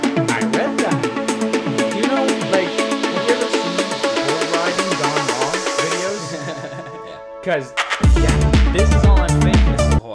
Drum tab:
CC |----------------|----------------|----------------|----------------|
HH |x-oxx-oxx-oxx-ox|x-oxx-oxx-oxx-ox|x-oxx-oxx-oxx-ox|----------------|
CP |----------------|----------------|----------------|--------------xx|
SD |o-o-o-o-o-o-o-o-|o-o-o-o-o-o-o-o-|oooooooooooooooo|----------------|
T2 |-o-----o-----o--|---o-----o-----o|-----o-----o----|----------------|
BD |----------------|----------------|----------------|----------------|

CC |x---------------|
HH |x-oxx-oxx-oxx-ox|
CP |----------------|
SD |-ro-o-r----ro---|
T2 |-o-----o-----o--|
BD |o---o---o---o---|